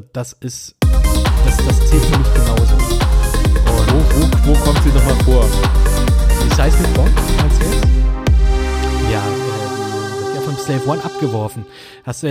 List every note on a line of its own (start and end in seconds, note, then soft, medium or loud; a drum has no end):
0.82 0.89 C4 medium
0.82 0.98 C5 medium
0.82 0.98 D#5 loud
0.82 kick loud
0.82 closed hi-hat medium
0.82 tambourine medium
0.93 1.02 C2 medium
0.93 1.00 C4 loud
0.93 closed hi-hat medium
0.93 tambourine soft
1.04 1.13 C2 loud
1.04 1.20 D#4 medium
1.04 1.20 C5 medium
1.04 1.11 C6 loud
1.04 open hi-hat loud
1.15 1.24 C2 medium
1.15 1.19 D#4 medium
1.15 closed hi-hat medium
1.15 tambourine medium
1.26 1.33 G4 medium
1.26 1.49 G4 medium
1.26 1.49 A#4 loud
1.26 kick loud
1.26 clap loud
1.26 closed hi-hat medium
1.37 1.46 C2 medium
1.37 1.44 D#5 medium
1.37 closed hi-hat medium
1.37 tambourine soft
1.48 1.57 C2 loud
1.48 1.54 G5 loud
1.48 open hi-hat loud
1.58 1.68 C2 medium
1.58 1.65 C4 medium
1.58 1.82 G4 medium
1.58 1.82 A#4 loud
1.58 cross-stick medium
1.58 closed hi-hat medium
1.58 tambourine medium
1.70 1.76 G#4 medium
1.70 kick loud
1.70 closed hi-hat medium
1.70 tambourine medium
1.81 1.90 G#1 medium
1.81 1.87 A#4 medium
1.81 closed hi-hat medium
1.81 tambourine soft
1.91 2.01 G#1 loud
1.91 2.15 G4 medium
1.91 1.98 G#4 medium
1.91 2.15 A#4 loud
1.91 open hi-hat loud
2.02 2.12 D#1 loud
2.02 2.07 D#4 medium
2.02 closed hi-hat medium
2.02 tambourine medium
2.13 2.17 A#4 medium
2.13 kick loud
2.13 clap loud
2.13 closed hi-hat medium
2.13 tambourine soft
2.24 2.33 G#1 medium
2.24 2.35 G#4 medium
2.24 2.48 C5 medium
2.24 2.48 D#5 loud
2.24 closed hi-hat medium
2.24 tambourine soft
2.35 2.44 G#1 loud
2.35 2.46 A#4 medium
2.35 cross-stick medium
2.35 open hi-hat loud
2.46 2.55 G#1 medium
2.46 2.53 A#3 medium
2.46 closed hi-hat medium
2.46 tambourine medium
2.57 2.64 C4 medium
2.57 2.73 G#4 medium
2.57 2.73 F5 loud
2.57 kick loud
2.57 closed hi-hat medium
2.57 tambourine medium
2.68 2.77 F1 medium
2.68 2.75 C4 loud
2.68 closed hi-hat medium
2.68 tambourine soft
2.79 2.88 F1 loud
2.79 2.95 F4 medium
2.79 2.95 D5 medium
2.79 2.86 C6 loud
2.79 open hi-hat loud
2.90 2.99 F1 medium
2.90 2.94 F4 medium
2.90 closed hi-hat medium
2.90 tambourine medium
3.01 3.08 G#4 medium
3.01 3.25 G#4 medium
3.01 3.25 C5 loud
3.01 kick loud
3.01 clap loud
3.01 closed hi-hat medium
3.01 tambourine medium
3.12 3.21 F1 medium
3.12 3.19 F5 medium
3.12 closed hi-hat medium
3.12 tambourine soft
3.23 3.32 F1 loud
3.23 3.30 G#5 loud
3.23 open hi-hat loud
3.34 3.43 F1 medium
3.34 3.41 C4 medium
3.34 3.58 D#4 medium
3.34 3.58 C5 loud
3.34 cross-stick medium
3.34 closed hi-hat medium
3.34 tambourine medium
3.45 3.52 G4 medium
3.45 kick loud
3.45 closed hi-hat medium
3.45 tambourine medium
3.56 3.65 C2 medium
3.56 3.63 C5 medium
3.56 cross-stick medium
3.56 closed hi-hat medium
3.56 tambourine soft
3.67 3.76 C2 loud
3.67 3.90 D#4 medium
3.67 3.74 G4 medium
3.67 3.90 C5 loud
3.67 cross-stick medium
3.67 clap medium
3.67 open hi-hat loud
3.78 3.87 A#1 loud
3.78 3.82 D#4 medium
3.78 closed hi-hat medium
3.78 tambourine medium
3.89 3.93 C5 medium
3.89 kick loud
3.89 clap loud
3.89 closed hi-hat medium
3.99 4.09 C2 medium
3.99 4.10 G4 medium
3.99 4.23 C5 medium
3.99 4.23 D#5 loud
3.99 closed hi-hat medium
3.99 tambourine soft
4.10 4.20 C2 loud
4.10 4.21 C5 medium
4.10 cross-stick medium
4.10 open hi-hat loud
4.21 4.31 C2 medium
4.21 4.28 C4 medium
4.21 closed hi-hat medium
4.21 tambourine medium
4.32 5.19 F3 medium
4.32 4.39 A#3 medium
4.32 5.19 A#3 medium
4.32 5.19 D4 medium
4.32 4.48 D5 medium
4.32 4.48 F5 loud
4.32 kick loud
4.32 closed hi-hat medium
4.32 tambourine medium
4.43 4.53 A#1 medium
4.43 4.50 A#3 loud
4.43 closed hi-hat medium
4.43 tambourine soft
4.54 4.63 A#1 loud
4.54 4.70 A#4 medium
4.54 4.70 D5 medium
4.54 4.61 A#5 loud
4.54 open hi-hat loud
4.65 4.74 A#1 medium
4.65 4.69 D4 medium
4.65 closed hi-hat medium
4.65 tambourine medium
4.76 4.83 F4 medium
4.76 5.00 G#4 medium
4.76 5.00 C5 loud
4.76 kick loud
4.76 clap loud
4.76 closed hi-hat medium
4.87 4.96 A#1 medium
4.87 4.94 D5 medium
4.87 closed hi-hat medium
4.87 tambourine soft
4.98 5.07 A#1 loud
4.98 5.05 F5 loud
4.98 open hi-hat loud
5.09 5.18 A#1 medium
5.09 5.16 A#3 medium
5.09 5.33 G4 medium
5.09 5.33 B4 loud
5.09 cross-stick medium
5.09 closed hi-hat medium
5.09 tambourine medium
5.20 6.07 G3 medium
5.20 6.07 B3 medium
5.20 6.93 D4 medium
5.20 5.27 G4 medium
5.20 kick loud
5.20 closed hi-hat medium
5.20 tambourine medium
5.31 5.40 G1 medium
5.31 5.38 B4 medium
5.31 closed hi-hat medium
5.31 tambourine soft
5.42 5.51 G1 loud
5.42 5.65 G4 medium
5.42 5.49 G4 medium
5.42 5.65 B4 loud
5.42 open hi-hat loud
5.53 5.62 F1 medium
5.53 5.57 D4 medium
5.53 closed hi-hat medium
5.53 tambourine medium
5.64 5.68 B4 medium
5.64 kick loud
5.64 clap loud
5.64 closed hi-hat medium
5.64 tambourine medium
5.75 5.84 G1 medium
5.75 5.85 G4 medium
5.75 5.98 B4 medium
5.75 5.98 D5 loud
5.75 closed hi-hat medium
5.75 tambourine soft
5.86 5.95 G1 loud
5.86 5.96 B4 medium
5.86 cross-stick medium
5.86 open hi-hat loud
5.97 6.06 G1 medium
5.97 6.03 B3 medium
5.97 closed hi-hat medium
5.97 tambourine medium
6.08 7.81 F3 medium
6.08 6.14 A#3 medium
6.08 6.94 A#3 medium
6.08 6.23 A#4 medium
6.08 6.23 D5 loud
6.08 kick loud
6.08 closed hi-hat medium
6.08 tambourine medium
6.18 6.28 A#1 medium
6.18 6.25 A#3 loud
6.18 closed hi-hat medium
6.18 tambourine soft
6.29 6.39 A#1 loud
6.29 6.45 D4 medium
6.29 6.45 A#4 medium
6.29 6.36 A#5 loud
6.29 open hi-hat loud
6.40 6.50 A#1 medium
6.40 6.45 D4 medium
6.40 closed hi-hat medium
6.40 tambourine medium
6.51 6.58 F4 medium
6.51 6.75 F4 medium
6.51 6.75 G#4 loud
6.51 kick loud
6.51 clap loud
6.51 closed hi-hat medium
6.51 tambourine medium
6.62 6.71 A#1 medium
6.62 6.69 D5 medium
6.62 closed hi-hat soft
6.62 tambourine soft
6.73 6.82 A#1 loud
6.73 6.80 F5 loud
6.73 open hi-hat loud
6.84 6.93 A#1 medium
6.84 6.91 A#3 medium
6.84 7.08 D#4 medium
6.84 7.08 G4 loud
6.84 cross-stick medium
6.84 tambourine medium
6.95 7.82 G#3 medium
6.95 7.82 C4 medium
6.95 7.02 G#4 medium
6.95 kick loud
6.95 closed hi-hat medium
6.95 tambourine medium
7.06 7.15 F1 medium
7.06 7.13 C5 medium
7.06 cross-stick medium
7.06 closed hi-hat medium
7.06 tambourine soft
7.17 7.26 F1 loud
7.17 7.24 C4 medium
7.17 7.41 D#4 medium
7.17 7.41 G4 loud
7.17 cross-stick medium
7.17 clap medium
7.17 open hi-hat loud
7.28 7.37 D#1 medium
7.28 7.35 C4 medium
7.28 tambourine medium
7.39 7.49 F4 medium
7.39 kick loud
7.39 clap loud
7.39 closed hi-hat medium
7.39 tambourine medium
7.50 7.59 F1 medium
7.50 7.74 D#4 medium
7.50 7.54 F4 medium
7.50 7.74 G4 loud
7.50 closed hi-hat medium
7.50 tambourine soft
7.61 7.70 F1 loud
7.61 7.71 C6 medium
7.61 cross-stick medium
7.61 open hi-hat loud
7.72 7.81 F1 medium
7.72 7.79 C5 loud
7.72 closed hi-hat medium
7.72 tambourine medium
7.83 7.95 C2 medium
7.83 10.87 C3 medium
7.83 10.87 C4 medium
7.83 7.95 C4 loud
7.83 10.87 D#4 medium
7.83 7.95 G4 loud
7.83 10.87 G4 medium
7.83 kick loud
8.27 9.10 C2 loud
8.27 8.39 C4 medium
8.27 11.31 G4 loud
8.27 kick loud